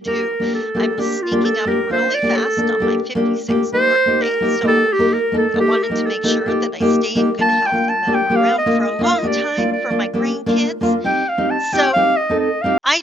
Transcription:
0.05 A#3 D4 G4 A#4
0.40 A#3 D4 G4
0.54 A4
0.75 A#3 D4 G4
0.98 A#3 D4 G4
1.22 F4
1.31 A#3 D4 G4
1.45 A4
1.65 A#3 D4 G4 A#4
1.90 A#3 D4 F4 C5
2.14 D5
2.22 A#3 D4 G4
2.36 A4
2.57 A#3 D4 A4
2.80 A#3 D4 G4
3.15 A#3 D4 G4
3.48 A#3 D4 G4
3.73 A#3 D#4 G4 C5
4.06 A#3 D#4 G4
4.22 A#4
4.41 A#3 D#4 G4
4.63 A#3 D#4 G4
4.67 A4
4.92 G4
4.99 A#3 D#4 A#4
5.14 A#4
5.32 A#3 D#4 A4
5.38 A4
5.54 A#3 D#4 A#4
5.60 G4
5.83 A#4
5.90 A#3 D#4 G4
6.06 A4
6.24 A#3 D#4 G4
6.46 A#3 D#4 G4
6.80 A#3 D#4 G4
7.15 A#3 D#4 G4
7.39 A#3 D4 F4 A5
7.66 G5
7.72 A#3 D4 F4
7.89 A5
8.07 A#3 D4 G4
8.14 G5
8.30 A#3 D4 G4
8.36 F5
8.58 D#5
8.66 A#3 D4 F4
8.81 D#5
8.99 A#3 D4 F4
9.03 F5
9.18 D#5
9.23 A#3 D4 G4
9.28 D5
9.57 A#3 D4 F4
9.72 D5
9.90 A#3 D4 F4
10.14 A#3 D4 G4
10.46 A#3 D4 F4
10.81 A#3 D4 F4
11.04 C4 D#4 G4 G5
11.29 F5
11.38 C4 D#4 G4
11.51 A5
11.72 C4 D#4 G4 G5
11.93 C4 D#4 G4 F5
12.16 D#5
12.30 C4 D#4 A4
12.39 D#5
12.62 C4 D#4 F5
12.66 G4

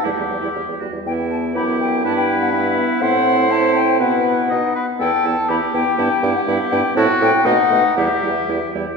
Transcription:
0.03 E2 G3 E4 G4 E5
0.16 E2 G3 E4
0.28 E2 G3 E4
0.41 E2 G3 E4
0.54 E2 G3 G4
0.68 E2 G3
0.79 E2 G3 F#4
0.93 E2 G3
1.04 E2 B3 E4 G5
1.31 A5
1.54 F#2 B3 E4 G4 B5
1.80 G5
2.04 G2 B3 E4 B4 A5
2.16 G5
2.41 F#5
2.52 B3 E4 E5
3.01 A2 C4 E4 C5 F#5
3.49 C4 E4 A5
3.75 G5
3.99 B2 B3 E4 B4 F#5
4.50 B2 B3 D#4 D#5
4.75 B4
4.99 E2 B3 E4 A4 G5
5.24 E2 B3 E4 A5
5.49 E2 B3 E4 G4 B5
5.73 E2 B3 E4 G5
5.98 G2 B3 E4 A5
6.10 G5
6.22 G2 B3 E4
6.36 F#5
6.47 G2 B3 E4 E5
6.71 G2 B3 E4 G5
6.95 A2 C4 E4 F#4 A5
7.21 A2 C4 E4 G5
7.45 B2 A3 D#4 F#5
7.70 B2 A3 D#4
7.96 E2 G3 E4 G4 E5
8.22 E2 G3 E4
8.49 E2 G3 E4
8.74 E2 G3 E4

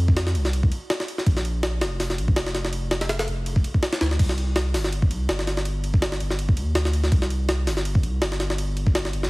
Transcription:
Already playing: F2
0.08 kick
0.17 snare, ride
0.27 snare
0.35 C2, ride
0.45 snare
0.53 ride
0.63 kick
0.72 ride
0.90 snare, ride
1.00 snare
1.08 ride
1.18 snare
1.26 A#1, kick, ride
1.37 snare
1.45 ride
1.63 snare, ride
1.81 F1, snare, ride
2.00 snare, open hi-hat
2.10 snare
2.18 A#1, ride
2.28 kick
2.36 F1, snare, ride
2.46 snare
2.55 snare, ride
2.65 snare
2.73 ride
2.91 snare, ride
3.01 snare, ride
3.09 snare, ride
3.19 snare, ride
3.28 F1, ride
3.46 ride
3.56 kick
3.64 ride
3.74 kick
3.83 snare, ride
3.93 snare, ride
4.01 D2, snare, ride
4.11 snare
4.19 C2, kick, crash, ride
4.29 snare
4.38 ride
4.56 snare, ride
4.74 G1, snare, open hi-hat
4.84 snare
4.93 ride
5.02 kick
5.10 C2, ride
5.29 G1, snare, ride
5.39 snare
5.47 snare, ride
5.57 snare
5.65 ride
5.84 ride
5.94 kick
6.02 snare, ride
6.12 snare
6.20 G1, ride
6.30 snare
6.39 ride
6.49 kick
6.57 D#2, ride
6.75 D2, snare, ride
6.85 snare
6.93 ride
7.04 snare
7.12 C2, kick, ride
7.22 snare
7.30 ride
7.49 snare, ride
7.67 G1, snare, open hi-hat
7.77 snare
7.85 ride
7.95 kick
8.03 C2, ride
8.21 G1, snare, ride
8.32 snare
8.40 snare, ride
8.50 snare
8.58 ride
8.77 ride
8.87 kick
8.95 snare, ride
9.05 snare
9.13 G1, ride
9.23 snare

